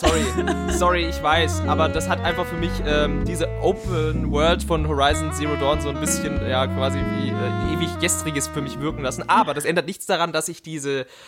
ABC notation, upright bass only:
X:1
M:4/4
L:1/16
Q:"Swing 16ths" 1/4=95
K:Ebm
V:1 name="Upright bass" clef=bass
E,,4 D,,3 z F,,4 G,,2 F,,,2 | G,,,4 =A,,,3 z =B,,,4 D,,2 ^D,,2 | =E,,4 ^D,,3 z G,,4 ^G,,4 | F,,4 E,,3 z B,,,4 A,,,2 =A,,,2 |]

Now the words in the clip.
sorry. Sorry, ich weiß. Aber das hat einfach für mich ähm, diese Open World von Horizon Zero Dawn so ein bisschen, ja, quasi wie äh, ewig gestriges für mich wirken lassen. Aber das ändert nichts daran, dass ich diese